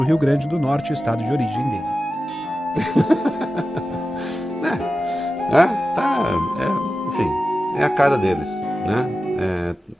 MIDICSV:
0, 0, Header, 1, 3, 480
1, 0, Start_track
1, 0, Tempo, 592885
1, 31, Time_signature, 4, 2, 24, 8
1, 7674, End_track
2, 0, Start_track
2, 0, Title_t, "Ocarina"
2, 0, Program_c, 0, 79
2, 48, Note_on_c, 0, 75, 73
2, 278, Note_on_c, 0, 77, 89
2, 290, Note_off_c, 0, 75, 0
2, 992, Note_on_c, 0, 78, 77
2, 1004, Note_off_c, 0, 77, 0
2, 1230, Note_off_c, 0, 78, 0
2, 1235, Note_on_c, 0, 80, 77
2, 1457, Note_off_c, 0, 80, 0
2, 1467, Note_on_c, 0, 80, 82
2, 1706, Note_on_c, 0, 81, 84
2, 1719, Note_off_c, 0, 80, 0
2, 3391, Note_off_c, 0, 81, 0
2, 3890, Note_on_c, 0, 77, 93
2, 4367, Note_on_c, 0, 80, 93
2, 4380, Note_off_c, 0, 77, 0
2, 4837, Note_on_c, 0, 84, 110
2, 4850, Note_off_c, 0, 80, 0
2, 5315, Note_off_c, 0, 84, 0
2, 5326, Note_on_c, 0, 84, 98
2, 5785, Note_on_c, 0, 82, 95
2, 5797, Note_off_c, 0, 84, 0
2, 6277, Note_on_c, 0, 80, 96
2, 6289, Note_off_c, 0, 82, 0
2, 6742, Note_on_c, 0, 79, 79
2, 6754, Note_off_c, 0, 80, 0
2, 6772, Note_on_c, 0, 78, 86
2, 6780, Note_off_c, 0, 79, 0
2, 7465, Note_off_c, 0, 78, 0
2, 7674, End_track
3, 0, Start_track
3, 0, Title_t, "Steel-string acoustic guitar"
3, 0, Program_c, 1, 25
3, 0, Note_on_c, 1, 51, 57
3, 34, Note_on_c, 1, 44, 59
3, 252, Note_off_c, 1, 51, 0
3, 261, Note_on_c, 1, 51, 49
3, 521, Note_on_c, 1, 60, 53
3, 774, Note_on_c, 1, 63, 63
3, 1012, Note_off_c, 1, 60, 0
3, 1015, Note_on_c, 1, 60, 49
3, 1228, Note_off_c, 1, 51, 0
3, 1247, Note_on_c, 1, 51, 54
3, 1489, Note_off_c, 1, 60, 0
3, 1492, Note_on_c, 1, 60, 50
3, 1724, Note_off_c, 1, 63, 0
3, 1727, Note_off_c, 1, 60, 0
3, 1727, Note_on_c, 1, 60, 56
3, 1845, Note_off_c, 1, 60, 0
3, 1845, Note_on_c, 1, 63, 44
3, 1926, Note_off_c, 1, 44, 0
3, 1959, Note_off_c, 1, 63, 0
3, 1960, Note_off_c, 1, 51, 0
3, 1967, Note_on_c, 1, 41, 60
3, 2218, Note_on_c, 1, 53, 44
3, 2449, Note_on_c, 1, 57, 51
3, 2692, Note_on_c, 1, 60, 53
3, 2915, Note_off_c, 1, 57, 0
3, 2925, Note_on_c, 1, 57, 49
3, 3149, Note_off_c, 1, 53, 0
3, 3159, Note_on_c, 1, 53, 54
3, 3391, Note_off_c, 1, 57, 0
3, 3400, Note_on_c, 1, 57, 47
3, 3640, Note_on_c, 1, 69, 59
3, 3848, Note_off_c, 1, 53, 0
3, 3848, Note_off_c, 1, 57, 0
3, 3848, Note_off_c, 1, 69, 0
3, 3871, Note_off_c, 1, 41, 0
3, 3880, Note_on_c, 1, 41, 69
3, 3886, Note_on_c, 1, 68, 67
3, 4114, Note_off_c, 1, 60, 0
3, 4123, Note_on_c, 1, 60, 55
3, 4342, Note_off_c, 1, 68, 0
3, 4345, Note_on_c, 1, 68, 61
3, 4585, Note_on_c, 1, 53, 65
3, 4591, Note_off_c, 1, 60, 0
3, 4594, Note_on_c, 1, 60, 65
3, 5067, Note_on_c, 1, 48, 67
3, 5073, Note_on_c, 1, 56, 56
3, 5299, Note_off_c, 1, 60, 0
3, 5308, Note_on_c, 1, 60, 57
3, 5545, Note_off_c, 1, 68, 0
3, 5548, Note_on_c, 1, 68, 63
3, 5759, Note_off_c, 1, 53, 0
3, 5760, Note_off_c, 1, 48, 0
3, 5778, Note_on_c, 1, 51, 66
3, 5779, Note_off_c, 1, 68, 0
3, 5782, Note_on_c, 1, 66, 57
3, 5795, Note_off_c, 1, 41, 0
3, 6012, Note_off_c, 1, 66, 0
3, 6021, Note_on_c, 1, 66, 59
3, 6252, Note_off_c, 1, 66, 0
3, 6262, Note_on_c, 1, 66, 66
3, 6500, Note_off_c, 1, 56, 0
3, 6500, Note_off_c, 1, 66, 0
3, 6503, Note_on_c, 1, 56, 73
3, 6510, Note_on_c, 1, 66, 77
3, 6967, Note_off_c, 1, 51, 0
3, 6970, Note_off_c, 1, 60, 0
3, 6977, Note_on_c, 1, 51, 71
3, 6980, Note_on_c, 1, 60, 62
3, 7214, Note_off_c, 1, 66, 0
3, 7224, Note_on_c, 1, 66, 60
3, 7460, Note_off_c, 1, 66, 0
3, 7470, Note_on_c, 1, 66, 73
3, 7674, Note_off_c, 1, 51, 0
3, 7674, Note_off_c, 1, 56, 0
3, 7674, Note_off_c, 1, 60, 0
3, 7674, Note_off_c, 1, 66, 0
3, 7674, End_track
0, 0, End_of_file